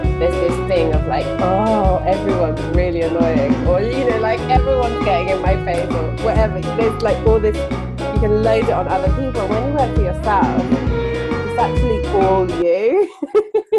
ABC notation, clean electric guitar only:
X:1
M:4/4
L:1/16
Q:"Swing" 1/4=133
K:B
V:1 name="Clean electric guitar"
z2 [EGc] z3 [EGc] z3 [EGc] z3 [EGc] z | z2 [DGB] z3 [DGB] z3 [DFA] z3 [DFA] z | z2 [DFB] z3 [DFB] z3 [DFB] z3 [DFB] z | z2 [DF^B] z3 [DFB] z3 [DFB] z3 [DFB] z |
z2 [EGc] z3 [EGc] z3 [EGc] z3 [EGc] z | z2 [DGB] z3 [DGB] z3 [DGB] z3 [DGB] z | z2 [DFB] z3 [DFB] z3 [DFB] z3 [DFB] z |]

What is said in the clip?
there's this thing of like oh everyone's really annoying or you know like everyone's getting in my face or whatever. There's like all this you can load it on other people. And when you work for yourself, it's actually all you.